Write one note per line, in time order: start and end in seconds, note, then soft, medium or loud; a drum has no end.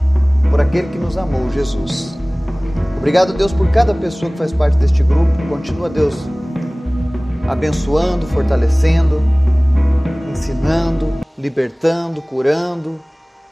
0.00 0.65 C#2 medium
0.00 1.29 C#3 medium
0.00 5.94 E3 medium
0.00 0.40 G#3 medium
0.00 1.29 B3 medium
0.00 0.41 C#4 medium
0.00 0.41 D#4 medium
0.00 0.42 E4 medium
0.00 0.42 B4 medium
0.00 1.29 D#5 medium
0.00 shaker soft
0.15 high bongo medium
0.15 shaker soft
0.30 shaker soft
0.43 0.70 G#3 medium
0.43 0.70 C#4 medium
0.43 0.70 D#4 medium
0.43 0.70 E4 medium
0.43 0.71 B4 medium
0.43 shaker medium
0.60 high bongo medium
0.60 shaker soft
0.73 1.28 G#3 medium
0.73 1.28 C#4 medium
0.73 1.29 D#4 medium
0.73 1.29 E4 medium
0.73 1.29 B4 medium
0.73 snare loud
0.73 shaker soft
0.88 shaker soft
1.02 1.82 F#1 medium
1.02 kick medium
1.02 high bongo medium
1.02 shaker medium
1.18 shaker soft
1.30 3.62 F#3 medium
1.30 2.73 A#3 medium
1.30 2.73 C#4 medium
1.30 2.74 E4 medium
1.30 2.74 F#4 medium
1.30 3.62 A#4 medium
1.30 2.75 C#5 loud
1.30 kick loud
1.30 shaker soft
1.47 high bongo medium
1.47 shaker soft
1.61 shaker medium
1.76 shaker soft
1.90 snare loud
1.90 shaker soft
2.05 high bongo medium
2.05 shaker soft
2.19 2.98 F#1 medium
2.19 shaker medium
2.34 kick medium
2.34 shaker soft
2.48 high bongo loud
2.48 shaker soft
2.63 snare soft
2.63 shaker soft
2.76 3.02 A#3 medium
2.76 3.03 C#4 medium
2.76 3.03 E4 medium
2.76 3.03 F#4 medium
2.76 3.03 C#5 medium
2.76 kick loud
2.76 shaker medium
2.92 high bongo medium
2.92 shaker soft
3.06 3.61 A#3 medium
3.06 3.61 C#4 medium
3.06 3.61 E4 medium
3.06 3.62 F#4 medium
3.06 3.62 C#5 medium
3.06 snare loud
3.06 shaker soft
3.21 shaker soft
3.35 3.45 E1 medium
3.35 high bongo medium
3.35 shaker medium
3.51 3.86 C#2 medium
3.51 shaker soft
3.62 5.95 C#3 medium
3.62 5.06 G#3 medium
3.62 10.60 B3 medium
3.62 5.06 C#4 medium
3.62 5.07 D#4 medium
3.62 5.07 E4 medium
3.62 10.60 D#5 medium
3.62 kick loud
3.62 shaker soft
3.66 5.08 B4 loud
3.80 high bongo medium
3.80 shaker soft
3.93 shaker medium
4.09 shaker soft
4.22 snare loud
4.22 shaker soft
4.38 high bongo medium
4.38 shaker soft
4.51 5.31 C#2 medium
4.51 shaker medium
4.67 shaker soft
4.81 high bongo medium
4.81 shaker soft
4.96 shaker soft
5.09 5.36 G#3 medium
5.09 5.36 C#4 medium
5.09 5.36 D#4 medium
5.09 5.36 E4 medium
5.09 5.37 B4 medium
5.09 shaker medium
5.25 high bongo medium
5.25 shaker soft
5.39 5.94 G#3 medium
5.39 5.94 C#4 medium
5.39 5.95 D#4 medium
5.39 5.95 E4 medium
5.39 5.95 B4 medium
5.39 snare loud
5.39 shaker soft
5.55 shaker soft
5.68 kick loud
5.68 high bongo loud
5.68 shaker medium
5.84 shaker soft
5.96 7.39 G#3 medium
5.96 8.29 G#3 medium
5.96 7.40 B3 medium
5.96 7.40 D#4 medium
5.96 7.41 F#4 medium
5.96 kick loud
5.96 shaker soft
6.00 7.41 B4 medium
6.13 high bongo loud
6.13 shaker soft
6.27 shaker medium
6.42 shaker soft
6.56 snare medium
6.56 shaker soft
6.71 high bongo medium
6.71 shaker soft
6.85 7.35 B1 medium
6.85 shaker medium
7.00 kick medium
7.00 shaker soft
7.14 high bongo medium
7.14 shaker soft
7.30 snare soft
7.30 shaker soft
7.43 7.72 D#2 loud
7.43 7.98 G#3 medium
7.43 7.98 B3 medium
7.43 7.98 D#4 medium
7.43 7.99 F#4 medium
7.43 7.99 D#5 medium
7.43 kick loud
7.43 shaker medium
7.59 high bongo medium
7.59 shaker soft
7.73 8.23 F#1 medium
7.73 snare medium
7.73 shaker soft
7.88 shaker soft
8.00 8.27 G#3 medium
8.00 8.27 B3 medium
8.00 8.28 D#4 medium
8.00 8.28 F#4 medium
8.00 8.28 C#5 medium
8.00 high bongo medium
8.00 shaker medium
8.17 shaker soft
8.29 9.10 C#2 medium
8.29 10.61 C#3 medium
8.29 11.23 E3 medium
8.29 9.72 G#3 medium
8.29 9.73 C#4 medium
8.29 9.73 D#4 medium
8.29 9.74 E4 medium
8.29 9.74 B4 medium
8.29 kick loud
8.29 shaker soft
8.46 high bongo medium
8.46 shaker soft
8.60 shaker medium
8.75 shaker soft
8.89 snare medium
8.89 shaker soft
9.04 high bongo medium
9.04 shaker soft
9.18 9.97 C#2 medium
9.18 shaker medium
9.33 shaker soft
9.47 high bongo medium
9.47 shaker soft
9.62 shaker soft
9.75 10.02 G#3 medium
9.75 10.02 C#4 medium
9.75 10.02 D#4 medium
9.75 10.02 E4 medium
9.75 10.03 B4 medium
9.75 shaker medium
9.91 high bongo medium
9.91 shaker soft
10.04 10.60 G#3 medium
10.04 10.60 C#4 medium
10.04 10.60 D#4 medium
10.04 10.61 E4 medium
10.04 10.61 B4 medium
10.04 snare medium
10.04 shaker soft
10.21 shaker soft
10.34 11.14 F#1 loud
10.34 kick loud
10.34 high bongo medium
10.34 shaker medium
10.50 shaker soft
10.62 11.23 F#3 medium
10.62 11.23 A#3 medium
10.62 11.23 C#4 medium
10.62 11.23 E4 medium
10.62 11.23 F#4 medium
10.62 11.23 A#4 medium
10.62 11.23 C#5 medium
10.62 kick loud
10.62 shaker soft
10.79 high bongo medium
10.79 shaker soft
10.93 shaker medium
11.08 shaker soft